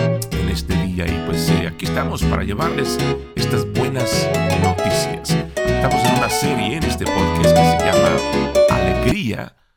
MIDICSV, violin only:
0, 0, Header, 1, 2, 480
1, 0, Start_track
1, 0, Tempo, 381194
1, 1356, Time_signature, 4, 2, 24, 8
1, 11478, End_track
2, 0, Start_track
2, 0, Title_t, "Violin"
2, 0, Program_c, 0, 40
2, 0, Note_on_c, 0, 67, 81
2, 165, Note_off_c, 0, 67, 0
2, 4991, Note_on_c, 0, 64, 68
2, 5437, Note_off_c, 0, 64, 0
2, 5445, Note_on_c, 0, 68, 63
2, 5608, Note_off_c, 0, 68, 0
2, 5615, Note_on_c, 0, 73, 83
2, 5703, Note_off_c, 0, 73, 0
2, 5817, Note_on_c, 0, 69, 75
2, 5994, Note_on_c, 0, 68, 67
2, 6013, Note_off_c, 0, 69, 0
2, 6260, Note_off_c, 0, 68, 0
2, 7010, Note_on_c, 0, 66, 75
2, 7425, Note_off_c, 0, 66, 0
2, 7463, Note_on_c, 0, 69, 67
2, 7630, Note_on_c, 0, 75, 91
2, 7649, Note_off_c, 0, 69, 0
2, 7767, Note_off_c, 0, 75, 0
2, 7775, Note_on_c, 0, 71, 81
2, 7936, Note_on_c, 0, 69, 69
2, 7955, Note_off_c, 0, 71, 0
2, 8189, Note_off_c, 0, 69, 0
2, 8887, Note_on_c, 0, 62, 78
2, 9320, Note_off_c, 0, 62, 0
2, 9364, Note_on_c, 0, 66, 72
2, 9512, Note_off_c, 0, 66, 0
2, 9519, Note_on_c, 0, 71, 86
2, 9796, Note_off_c, 0, 71, 0
2, 9829, Note_on_c, 0, 68, 85
2, 9992, Note_on_c, 0, 65, 75
2, 10010, Note_off_c, 0, 68, 0
2, 10155, Note_off_c, 0, 65, 0
2, 10169, Note_on_c, 0, 65, 75
2, 10329, Note_on_c, 0, 62, 82
2, 10348, Note_off_c, 0, 65, 0
2, 10759, Note_off_c, 0, 62, 0
2, 10766, Note_on_c, 0, 66, 72
2, 10922, Note_off_c, 0, 66, 0
2, 10929, Note_on_c, 0, 66, 78
2, 11478, Note_off_c, 0, 66, 0
2, 11478, End_track
0, 0, End_of_file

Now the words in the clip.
en este día. Y pues eh, aquí estamos para llevarles estas buenas noticias. Estamos en una serie en este podcast que se llama Alegría